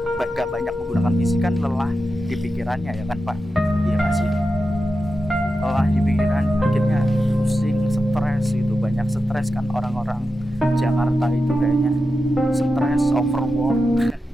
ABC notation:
X:1
M:4/4
L:1/8
Q:"Swing 16ths" 1/4=68
K:Cm
V:1 name="Tine electric piano"
B2 z6 | e f3 f2 e c- | c6- c z | E2 D2 C D2 B, |]
V:2 name="Tine electric piano" clef=bass
z2 [G,,F,B,]3 z3 | [F,,E,A,]4- [F,,E,A,] [F,,E,A,] z [B,,D,A,] | z8 | [C,B,E]8 |]